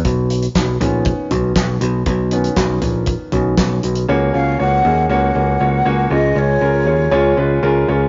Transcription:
<<
  \new Staff \with { instrumentName = "Flute" } { \time 4/4 \key ges \major \tempo 4 = 119 r1 | r1 | r8 f''8 ges''4 ges''2 | ees''8 des''2 r4. | }
  \new Staff \with { instrumentName = "Grand piano" } { \time 4/4 \key ges \major r1 | r1 | <bes des' ges' des''>8 <bes des' ges' des''>8 <bes des' ges' des''>8 <bes des' ges' aes'>8 <bes des' ges' des''>8 <bes des' ges' des''>8 <bes des' ges' des''>8 <bes des' ges' des''>8 | <aes des' f' des''>8 <aes des' f' des''>8 <aes des' f' bes'>8 <aes des' f' des''>8 <aes des' f' des''>8 <aes des' f' ces''>8 <aes des' f' bes'>8 <aes des' f' des''>8 | }
  \new Staff \with { instrumentName = "Grand piano" } { \time 4/4 \key ges \major r4. <ees ces' des'>4. r4 | r8 <ees ces' des'>4. r8 <ees ces' des'>8 r4 | des4. r2 r8 | des4. r2 r8 | }
  \new Staff \with { instrumentName = "Picked electric bass" } { \clef bass \time 4/4 \key ges \major ces,4 ces,8 bes,,8. r16 ces,8 ces,8 ces,8 | ces,4 ces,8 bes,,8. r16 ces,8 ces,8 ces,8 | des,8 des,8 des,8 ees,8 des,8 des,8 des,8 des,8 | des,8 des,8 des,8 ees,8 des,8 des,8 des,8 des,8 | }
  \new DrumStaff \with { instrumentName = "Drums" } \drummode { \time 4/4 <hh bd>8 hh16 hh16 <hc hh bd sn>8 <hh tomfh>8 <hh bd>8 <hh tomfh>8 <hc hh bd sn>8 hh8 | <hh bd>8 hh16 hh16 <hc hh bd sn>8 <hh tomfh>8 <hh bd>8 <hh tomfh>8 <hc hh bd sn>8 hh16 hh16 | r4 r4 r4 r4 | r4 r4 r4 r4 | }
>>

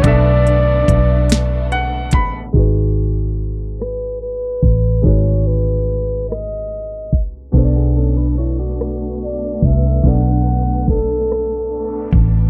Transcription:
<<
  \new Staff \with { instrumentName = "Flugelhorn" } { \time 6/8 \key b \major \tempo 4. = 48 d''2 r4 | r4. b'8 b'4 | cis''8 b'4 dis''4 r8 | r2 d''8 e''8 |
fis''4 a'4. r8 | }
  \new Staff \with { instrumentName = "Clean electric guitar" } { \time 6/8 \key b \major r2. | r2. | r2. | r16 <b gis'>16 <cis' a'>16 <d' b'>16 <e' cis''>16 <fis' d''>4. r16 |
r2. | }
  \new Staff \with { instrumentName = "Grand piano" } { \time 6/8 \key b \major << { r2 fis''8 b''8 | r2. | r2. | r2. |
r2. | } \\ { <b, b d' a' e''>2. | <gis dis' fis' gis' b'>2. | <gis dis' fis' gis' b'>2. | <b, b d' a' bis' d''>2. |
<b, b d' a' d''>2. | } >> }
  \new Staff \with { instrumentName = "String section" } { \time 6/8 \key b \major <a b d'>2. | r2. | r2. | <a b d'>2.~ |
<a b d'>2. | }
  \new Staff \with { instrumentName = "Fingered electric bass" } { \clef bass \time 6/8 \key b \major b,,4 b,,4. a,,8 | gis,,2~ gis,,8 a,,8 | gis,,2~ gis,,8 bis,,8 | b,,2~ b,,8 bis,,8 |
b,,2~ b,,8 a,,8 | }
  \new DrumStaff \with { instrumentName = "Drums" } \drummode { \time 6/8 <hh bd>8 hh8 <hh bd>8 <hh sn>8 hh8 <hh bd>8 | bd4 hh8 <hh ss>4 <hh bd>8 | bd4 hh8 <hh ss>4 <hh bd>8 | bd4. <hh ss>4 <hh bd>8 |
<hh bd>4 <hh bd>8 <hh ss>4 <hh bd>8 | }
>>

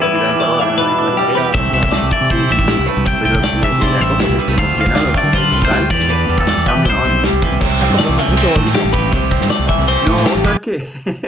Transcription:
<<
  \new Staff \with { instrumentName = "Clean electric guitar" } { \time 4/4 \key c \major \tempo 4 = 158 e'2.~ e'8 r8 | e''8 e''4 d''8 c''8 e''4 r8 | g''8 g''4 e''8 d''8 e''4 r8 | f''8 f''4 d''8 b'8. c''8. d''8~ |
d''8. a'8. b'8 c''4 r4 | r1 | r1 | }
  \new Staff \with { instrumentName = "Clean electric guitar" } { \time 4/4 \key c \major b'4 d''8 e''8 b'4 g'8 b'8 | c''4 d''8 e''8 c''4 g'8 b'8 | c''4 d''8 e''8 c''4 g'8 b'8 | c''4 d''8 e''8 c''4 g'8 b'8 |
b'4 d''8 e''8 c''4 g'8 b'8 | c''4 d''8 e''8 c''4 g'8 b'8 | c''4 d''8 e''8 c''4 g'8 b'8 | }
  \new Staff \with { instrumentName = "Clean electric guitar" } { \time 4/4 \key c \major << { <e g b>16 d'16 g4 d'8 d'8 d'8 g8 g'8 | <e a c' e'>8 c'8 a4 e'8 c'8 e'8 a8 | e'8 c'8 a4 e'8 c'8 e'8 g16 a16 | <a c' f'>8 f'8 c'4 f'8 f'8 f'8 g'8 |
d'8 g4 g'8 e'8 c'8 g4~ | g8 c'8 a4 c'8 a4 g'8 | r8 c'8 a4 c'8 a4 g'8 | } \\ { e,4 e4 b,4. e,8 | c4. e4 g,4. | c4. e4 g,4. | d4. a4 a,4 e,8~ |
e,4 e4 c4. e8 | c4. e4. g,4 | c4. e4. g,4 | } >> }
  \new Staff \with { instrumentName = "Fingered electric bass" } { \clef bass \time 4/4 \key c \major r1 | c,8 c,8. c,16 r16 c8. a,,8. c,16 r16 c,16~ | c,16 r16 c,8. c,16 r16 c8. a,,8. c,16 r16 c,16 | d,8 d,8. d,16 r16 d8. c,8. d,16 e,8~ |
e,8 e,8. e,16 r16 e16 c,8 b,,8. c,16 r16 c,16 | c,8. g,16 r16 c,16 r16 c,8 r16 a,8 r16 a,,8. | c,8. g,16 r16 c,16 r16 c,8 r16 a,8 r16 a,,8. | }
  \new DrumStaff \with { instrumentName = "Drums" } \drummode { \time 4/4 r4 r4 r4 r4 | <hh bd>8 hh16 bd16 <hh sn>8 <hh bd>8 <hh bd>8 hh16 bd16 <hh sn>8 hh8 | <hh bd>8 hh16 bd16 <hh sn>8 <hh bd>8 <hh bd>8 hh8 <hh sn>8 hh8 | <hh bd>8 hh16 bd16 <hh sn>16 sn16 <hh bd sn>8 <hh bd>8 hh16 <bd sn>16 <hh sn>8 <hh bd>16 sn16 |
hh8 hh16 bd16 <hh sn>16 sn16 <hh bd>8 <hh bd>8 hh8 sn8 bd8 | <cymc bd>8 cymr8 <cymr sn>16 sn16 <cymr sn>8 cymr8 <bd cymr>16 sn16 <cymr sn>8 <bd cymr>8 | <bd cymr>8 <bd cymr>16 sn16 <cymr sn>8 <bd cymr>8 cymr8 <bd cymr>16 sn16 <cymr sn>8 <bd cymr>8 | }
>>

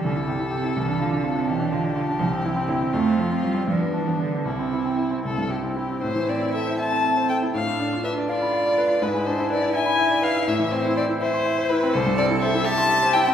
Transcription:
<<
  \new Staff \with { instrumentName = "Violin" } { \time 6/8 \key c \major \tempo 4. = 82 a'2. | g'2. | f'4. d'4. | e'4. a'8 g'8 g'8 |
\key a \minor c''8 d''8 e''8 a''4 g''8 | f''4 e''8 d''4. | b'8 c''8 d''8 gis''4 f''8 | e''8 c''8 d''8 c''4 b'8 |
\key c \major c''8 d''8 e''8 a''4 g''8 | }
  \new Staff \with { instrumentName = "Grand piano" } { \time 6/8 \key c \major c,16 e'16 g'16 e'16 g'16 e'16 c,16 d'16 f'16 d'16 f'16 d'16 | b,,16 d'16 f'16 d'16 f'16 d'16 c,16 c'16 e'16 c'16 e'16 c'16 | f,16 c'16 f'16 c'16 f'16 c'16 g,16 b16 d'16 b16 d'16 b16 | c,16 c'16 e'16 c'16 e'16 c'16 c,16 g,16 e'16 c'16 e'16 c'16 |
\key a \minor a,16 e16 c'16 e'16 a'16 c''16 e''16 a''16 e''16 c''16 a'16 e'16 | a,16 a16 d'16 f'16 b'16 d''16 f''16 b''16 f''16 d''16 b'16 f'16 | gis,16 gis16 d'16 e'16 b'16 d''16 e''16 b''16 e''16 d''16 b'16 e'16 | a,16 e16 c'16 e'16 c''16 e'16 e''16 c'''16 e''16 c''16 e'16 c'16 |
\key c \major c,16 g,16 c'16 e'16 c''16 e'16 e''16 c'''16 e''16 c''16 e'16 c'16 | }
  \new Staff \with { instrumentName = "Cello" } { \clef bass \time 6/8 \key c \major d8 c8 c8 e8 d8 c8 | e8 d8 d8 f8 e8 d8 | a8 f8 g8 f8 e8 d8 | c4. r4. |
\key a \minor e'4. c'4. | d'4. f'4. | e'2.~ | e'4. e'4. |
\key c \major a'4. g'4. | }
>>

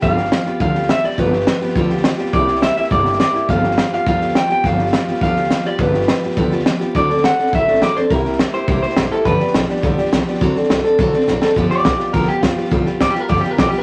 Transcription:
<<
  \new Staff \with { instrumentName = "Clean electric guitar" } { \time 4/4 \key g \mixolydian \tempo 4 = 208 f''2 f''4 e''8 d''8 | b'2. r4 | d''4 e''8 e''8 d''4 d''4 | f''4. f''8 f''4 g''8 g''8 |
f''2 f''4. d''8 | b'2. r4 | d''4 fis''4 e''4 d''8 c''8 | bes'4 r8 c''4 c''4 a'8 |
b'4 r2. | r1 | r8 d''4. bes'8 g'8 f'4 | r4 \tuplet 3/2 { d''8 g'8 bes'8 d''8 g'8 bes'8 d''8 g'8 bes'8 } | }
  \new Staff \with { instrumentName = "Steel-string acoustic guitar" } { \time 4/4 \key g \mixolydian <g, d f b f' g'>8 <f b f' g'>8 <f b f' g'>8 <f b f' g'>8 <g, d f b f' g'>8 <f b f' g'>8 <f b g'>8 <f b f' g'>8 | <g, d f b f' g'>8 <f b f' g'>8 <f b f' g'>8 <f b f' g'>8 <g, d f b f' g'>8 <f b f' g'>8 <f b f' g'>8 <f b f' g'>8 | <c g bes e' g'>8 <bes e' g'>8 <g bes e' g'>8 <bes e' g'>8 <c g bes e' g'>8 <bes e' g'>8 <g bes e' g'>8 <bes e' g'>8 | <g, d f b f' g'>8 <f b f' g'>8 <f b f' g'>8 <f b f' g'>8 <g, d f b f' g'>8 <f b f' g'>8 <f b f' g'>8 <f b f' g'>8 |
<g, d f b f' g'>8 <f b f' g'>8 <f b f' g'>8 <f b f' g'>8 <g, d f b f' g'>8 <f b f' g'>8 <f b f' g'>8 <f b f' g'>8 | <g, d f b f' g'>8 <f b f' g'>8 <f b f' g'>8 <f b f' g'>8 <g, d f b f' g'>8 <f b f' g'>8 <f b f' g'>8 <f b f' g'>8 | <d fis c' d' a'>8 <c' d' a'>8 <fis c' d' a'>8 <c' d' a'>8 <d fis c' d' a'>8 <c' d' a'>8 <fis c' d' a'>8 <c' d' a'>8 | <c g bes e' g'>8 <bes e' g'>8 <g bes e' g'>8 <bes e' g'>8 <c g bes e' g'>8 <bes e' g'>8 <g bes e' g'>8 <bes e' g'>8 |
<g, d f b d' g'>8 <f b d' g'>8 <f b d' g'>8 <f b d' g'>8 <g, d f b d' g'>8 <f b d' g'>8 <f b d' g'>8 <f b d' g'>8 | <d fis c' d' a'>8 <c' d' a'>8 <fis c' d' a'>8 <c' d' a'>8 <d fis c' d' a'>8 <c' d' a'>8 <fis c' d' a'>8 <c' d' a'>8 | <g, d f b f' g'>8 <f b f' g'>8 <f b f'>8 <f b f' g'>8 <g, d f b f' g'>8 <f b f' g'>8 <f b f' g'>8 <f b f' g'>8 | <g, d f b f' g'>8 <f b f' g'>8 <f b f' g'>8 <f b f' g'>8 <g, d f b f' g'>8 <f b f' g'>8 <f b f' g'>8 <f b f' g'>8 | }
  \new Staff \with { instrumentName = "Upright bass" } { \clef bass \time 4/4 \key g \mixolydian g,,4. r8 d,4. r8 | g,,4. r8 d,4. r8 | c,4. r8 g,,4. r8 | g,,4. r8 d,4. r8 |
g,,4. r8 d,4. r8 | g,,4. r8 d,4. r8 | d,4. r8 a,,4. r8 | c,4. r8 bes,,8 r8 a,,8 r8 |
g,,8 r8 a,,8 r8 b,,8 r8 c,8 r8 | d,8 r8 c,8 r8 b,,8 r8 a,,8 r8 | g,,8 r8 b,,8 r8 a,,8 r8 g,,8 r8 | b,,8 r8 a,,8 r8 g,,8 r8 b,,8 r8 | }
  \new DrumStaff \with { instrumentName = "Drums" } \drummode { \time 4/4 <bd sn>8 sn16 sn16 <hhp sn>8 sn8 <bd sn>8 sn16 sn16 <hhp sn>8 sn16 sn16 | <bd sn>8 sn16 sn16 <hhp sn>8 sn16 sn16 <bd sn>8 sn16 sn16 <hhp sn>8 sn16 sn16 | <bd sn>8 sn16 sn16 <hhp sn>8 sn16 sn16 <bd sn>8 sn16 sn16 <hhp sn>8 sn8 | <bd sn>8 sn16 sn16 <hhp sn>8 sn8 <bd sn>8 sn16 sn16 <hhp sn>8 sn8 |
<bd sn>8 sn16 sn16 <hhp sn>8 sn16 sn16 <bd sn>8 sn16 sn16 <hhp sn>8 sn8 | <bd sn>8 sn16 sn16 <hhp sn>8 sn16 sn16 <bd sn>8 sn16 sn16 <hhp sn>8 sn8 | <bd sn>8 sn16 sn16 <hhp sn>8 sn16 sn16 <bd sn>8 sn16 sn16 <hhp sn>8 sn8 | <bd sn>8 sn16 sn16 <hhp sn>8 sn8 <bd sn>8 sn16 sn16 <hhp sn>8 sn8 |
<bd sn>8 sn16 sn16 <hhp sn>8 sn16 sn16 <bd sn>8 sn16 sn16 <hhp sn>8 sn16 sn16 | <bd sn>8 sn16 sn16 <hhp sn>8 sn8 <bd sn>8 sn16 sn16 <hhp sn>8 sn8 | <bd sn>8 sn16 sn16 <hhp bd sn>8 sn8 <bd sn>16 sn16 sn8 <hhp bd sn>8 sn16 sn16 | <bd sn>8 sn8 <hhp bd sn>8 sn8 <bd sn>16 sn16 sn8 <hhp bd sn>8 sn8 | }
>>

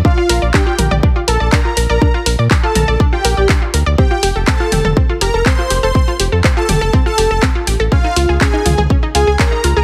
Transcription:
<<
  \new Staff \with { instrumentName = "Supersaw synth" } { \time 4/4 \key bes \lydian \tempo 4 = 122 f''8. r16 g''8. r8. a''8 bes''8 r16 bes''16~ | bes''16 r4 a''8. r16 g''8. r4 | g''8. r16 a''8. r8. bes''8 c'''8 r16 c'''16~ | c'''16 r4 a''8. r16 a''8. r4 |
eis''8. r16 gis''8. r8. gis''8 bes''8 r16 bes''16 | }
  \new Staff \with { instrumentName = "Synth arpeggio sound" } { \time 4/4 \key bes \lydian <d' d''>16 <f' f''>16 <bes' bes''>16 <d'' d'''>16 <d' d''>16 <f' f''>16 <bes' bes''>16 <d'' d'''>16 <d' d''>16 <f' f''>16 <bes' bes''>16 <d'' d'''>16 <d' d''>16 <f' f''>16 <bes' bes''>16 <d'' d'''>16 | <d' d''>16 <f' f''>16 <bes' bes''>16 <d'' d'''>16 <d' d''>16 <f' f''>16 <bes' bes''>16 <d'' d'''>16 <d' d''>16 <f' f''>16 <bes' bes''>16 <d'' d'''>16 <d' d''>16 <f' f''>16 <bes' bes''>16 <d'' d'''>16 | <c' c''>16 <f' f''>16 <g' g''>16 <a' a''>16 <c' c''>16 <f' f''>16 <g' g''>16 <a' a''>16 <c' c''>16 <f' f''>16 <g' g''>16 <a' a''>16 <c' c''>16 <f' f''>16 <g' g''>16 <a' a''>16 | <c' c''>16 <f' f''>16 <g' g''>16 <a' a''>16 <c' c''>16 <f' f''>16 <g' g''>16 <a' a''>16 <c' c''>16 <f' f''>16 <g' g''>16 <a' a''>16 <c' c''>16 <f' f''>16 <g' g''>16 <a' a''>16 |
<cis' cis''>16 <dis' dis''>16 <eis' eis''>16 <gis' gis''>16 <cis' cis''>16 <dis' dis''>16 <eis' eis''>16 <gis' gis''>16 <cis' cis''>16 <dis' dis''>16 <eis' eis''>16 <gis' gis''>16 <cis' cis''>16 <dis' dis''>16 <eis' eis''>16 <gis' gis''>16 | }
  \new Staff \with { instrumentName = "Analog synth lead" } { \time 4/4 \key bes \lydian f'8. r16 g'8. r8. a'8 bes'8 r16 bes'16~ | bes'16 r4 a'8. r16 g'8. r4 | g'8. r16 a'8. r8. bes'8 c''8 r16 c''16~ | c''16 r4 a'8. r16 a'8. r4 |
eis'8. r16 gis'8. r8. gis'8 bes'8 r16 bes'16 | }
  \new Staff \with { instrumentName = "Analog synth bass" } { \clef bass \time 4/4 \key bes \lydian r8 bes,,16 bes,,16 r8 bes,,16 bes,,16 r8 bes,,16 bes,,16 r8 bes,,16 bes,,16 | r8 bes,,16 bes,16 r8 bes,,16 bes,,16 r8 bes,,16 bes,,16 r8 d,16 d,16 | r8 f,,16 f,,16 r8 f,,16 f,,16 r8 f,,16 f,,16 r8 f,,16 f,,16 | r8 f,,16 f,16 r8 f,,16 f,,16 r8 f,,16 f,,16 r8 a,,16 a,,16 |
r8 cis,16 cis,16 r8 cis,16 cis,16 r8 cis,16 cis,16 r8 cis,16 cis,16 | }
  \new DrumStaff \with { instrumentName = "Drums" } \drummode { \time 4/4 bd8 hho8 <hc bd>8 <hho toml>16 toml16 bd8 hho8 <hc bd>8 hho8 | bd8 hho8 <hc bd>8 <hho toml>8 bd8 hho8 <hc bd>8 hho8 | bd8 hho8 <hc bd>8 <hho toml>16 toml16 bd8 hho8 <hc bd>8 hho8 | bd8 hho8 <hc bd>8 <hho toml>8 bd8 hho8 <hc bd>8 hho8 |
bd8 hho8 <hc bd>8 <hho toml>16 toml16 bd8 hho8 <hc bd>8 hho8 | }
>>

